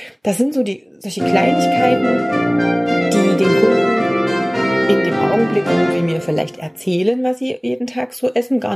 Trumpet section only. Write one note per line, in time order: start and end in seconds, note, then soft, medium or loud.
1.20 2.00 F5 medium
2.03 2.16 E5 medium
2.31 2.43 D5 medium
2.59 2.71 G5 medium
2.86 2.99 F5 medium
3.01 3.08 E5 medium
3.15 3.28 D5 medium
3.43 3.69 C5 medium
3.70 3.96 E5 medium
3.98 4.26 D5 medium
4.27 4.39 C5 medium
4.54 5.06 A#4 medium
5.11 5.63 G4 medium
5.67 5.90 F4 medium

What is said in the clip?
Das sind so die, solche Kleinigkeiten, die den Kunden in dem Augenblick, wo sie mir vielleicht erzählen, was sie jeden Tag so essen, gar